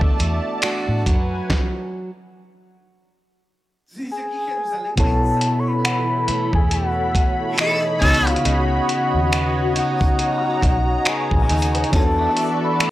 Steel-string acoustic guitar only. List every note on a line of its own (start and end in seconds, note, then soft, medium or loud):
0.00 1.06 E3 medium
0.00 0.18 A3 medium
0.00 0.62 D4 medium
0.00 0.63 F#4 medium
0.19 0.61 A3 medium
0.63 1.16 A3 medium
0.63 1.17 D4 medium
0.63 2.10 F#4 medium
1.06 2.10 F#3 medium
4.97 8.01 B2 medium
5.85 7.57 E3 medium
6.28 8.12 A3 medium
7.58 8.12 E3 medium
8.02 8.44 C#3 medium
8.45 11.93 C#3 medium
9.32 11.06 B3 medium
9.76 11.49 D#4 medium
11.06 11.49 B3 medium
11.49 12.80 B3 medium
11.49 12.04 D#4 medium
11.49 12.89 F#4 medium
11.93 12.89 E3 medium
12.80 12.89 A3 medium